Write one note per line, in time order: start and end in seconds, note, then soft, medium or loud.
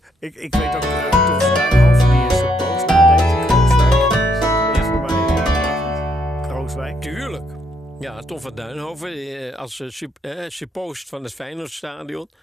0.53 0.95 D2 medium
0.53 1.10 D3 medium
0.53 0.84 F#4 medium
0.82 1.11 A3 soft
0.82 1.30 D4 soft
0.82 1.30 F#4 soft
0.82 1.10 A4 medium
1.12 1.54 F#2 medium
1.12 1.41 A3 medium
1.12 1.40 B4 medium
1.40 1.65 A3 soft
1.40 1.66 D4 soft
1.40 1.66 F#4 soft
1.40 1.55 C#5 medium
1.55 2.11 D5 medium
1.71 2.13 B1 loud
1.71 2.28 B2 medium
2.00 2.47 B3 soft
2.00 2.48 D4 soft
2.00 2.48 F#4 medium
2.30 2.72 F#2 medium
2.30 2.87 F#3 medium
2.59 2.83 B3 soft
2.59 2.83 D4 soft
2.59 2.83 F#4 soft
2.88 3.31 E2 loud
2.88 3.47 E3 medium
2.88 3.19 G4 medium
3.18 3.67 D4 soft
3.18 3.67 E4 soft
3.18 3.67 G#4 medium
3.18 3.50 A4 medium
3.49 3.92 B1 medium
3.49 4.08 B2 medium
3.49 3.68 B4 medium
3.71 3.89 B4 medium
3.79 4.04 D4 soft
3.79 4.04 E4 soft
3.79 4.04 G#4 soft
3.92 4.12 C#5 medium
4.11 4.57 A1 medium
4.11 4.74 A3 medium
4.11 5.07 D5 medium
4.42 4.96 E4 medium
4.42 4.96 A4 soft
4.42 4.96 E5 medium
4.75 4.91 A2 medium
4.75 5.43 E3 medium
4.94 5.09 G2 medium
5.09 5.26 F#2 medium
5.09 5.38 E4 soft
5.09 5.38 A4 soft
5.09 5.38 C#5 soft
5.28 5.44 E2 medium
5.28 8.95 D3 soft
5.37 9.04 A3 soft
5.46 9.15 D2 medium
5.46 9.13 D4 soft
5.46 9.13 D5 medium
5.55 9.22 F#4 soft
5.64 9.31 A4 medium